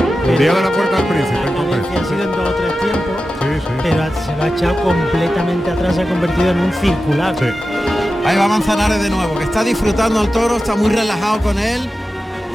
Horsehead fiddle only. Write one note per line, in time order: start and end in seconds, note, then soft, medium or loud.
0.01 0.26 A#4 medium
0.24 0.52 G#4 medium
0.50 0.99 A#4 loud
0.97 1.48 G#4 medium
1.47 1.98 F4 medium
1.97 3.68 A#4 medium
4.41 4.66 F4 medium
4.65 4.91 G#4 medium
4.89 5.16 A#4 medium
5.14 5.40 G#4 medium
5.38 5.86 F4 medium
5.86 6.38 D#4 medium
6.36 6.87 C#4 medium
6.86 7.61 D#4 medium
7.85 8.11 G#4 medium
8.10 8.62 F4 medium
8.60 8.84 D#4 medium
8.85 9.35 D#4 medium
9.34 9.59 F4 medium
9.59 9.88 F4 medium
9.86 9.95 G#4 medium
9.94 10.03 A#4 medium
10.01 10.11 G#4 medium
10.09 10.19 A#4 medium
10.18 10.28 G#4 medium
10.27 10.36 A#4 medium
10.35 10.43 G#4 medium
10.42 10.52 A#4 medium
10.51 10.61 G#4 medium
10.59 10.67 A#4 medium
10.66 10.76 G#4 medium
10.75 10.82 A#4 medium
10.81 11.32 G#4 medium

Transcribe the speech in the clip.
El día de la este Puerta del Príncipe, una en cadencia, concreto, Ha sido sí. en dos o tres tiempos, Sí, sí. pero se lo ha echado completamente atrás, se ha convertido en un circular. Sí. Ahí va Manzanares de nuevo, que está disfrutando al toro, está muy relajado con él.